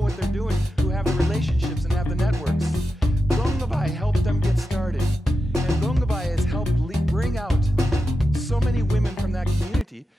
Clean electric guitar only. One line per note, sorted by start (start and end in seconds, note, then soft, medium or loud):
0.00 0.17 F3 medium
0.22 0.45 G3 medium
0.51 0.74 F3 medium
0.79 1.02 D3 medium
1.06 1.18 C3 medium
1.20 1.32 D3 medium
1.35 1.58 C3 medium
1.64 1.86 D3 medium
1.91 2.03 F3 medium
2.06 2.17 D3 medium
2.19 2.42 F3 medium
2.47 2.70 G3 medium
2.74 2.98 F3 medium
3.03 3.26 D3 medium
3.31 3.42 C3 medium
3.45 3.56 D3 medium
3.86 4.09 D3 medium
4.15 4.26 F3 medium
4.29 4.40 D3 medium
4.42 4.66 F3 medium
4.71 4.94 G3 medium
4.99 5.22 F3 medium
5.27 5.50 D3 medium
5.56 5.67 C3 medium
5.70 5.81 D3 medium
5.83 6.06 C3 medium
6.10 6.34 D3 medium
6.38 6.50 F3 medium
6.53 6.64 D3 medium
6.66 6.90 F3 medium
6.94 7.18 G3 medium
7.24 7.46 F3 medium
7.51 7.74 D3 medium
7.79 7.90 C3 medium
7.94 8.05 D3 medium
8.07 8.30 C3 medium
8.35 8.58 D3 medium
8.62 8.74 F3 medium
8.77 8.88 D3 medium
8.90 9.13 F3 medium
9.17 9.41 G3 medium
9.46 9.70 F3 medium
9.74 9.81 D3 medium